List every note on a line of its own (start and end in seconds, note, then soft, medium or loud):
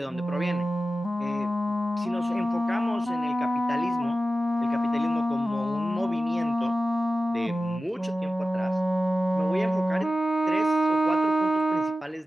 0.04 1.06 F3 soft
1.04 2.07 G#3 soft
2.06 3.05 A#3 soft
3.06 4.04 B3 medium
4.03 5.48 A#3 medium
5.47 6.01 G#3 soft
5.99 7.48 A#3 medium
7.47 7.77 F3 medium
7.93 10.04 F#3 medium
10.03 12.01 D#4 medium